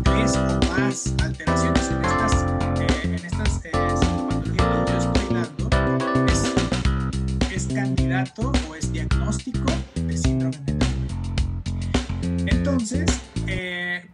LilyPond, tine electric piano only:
\new Staff \with { instrumentName = "Tine electric piano" } { \time 4/4 \key c \major \tempo 4 = 106 << { r2 r8 e''8 g''8 c'''8 | r1 | r1 | r1 |
r1 | r1 | } \\ { <c' e' g' b' d''>4. r4 <c' e' g' b' d''>4 <c' d' f' a' des'' d''>8~ | <c' d' f' a' des'' d''>4 r4. <c' d' f' a' d''>4 r8 | <c' f' a' bes' d''>4. r8 <c' e' g' b' d''>8 <c' e' g' b' des'' d''>4 r8 | r1 |
r1 | r1 | } >> }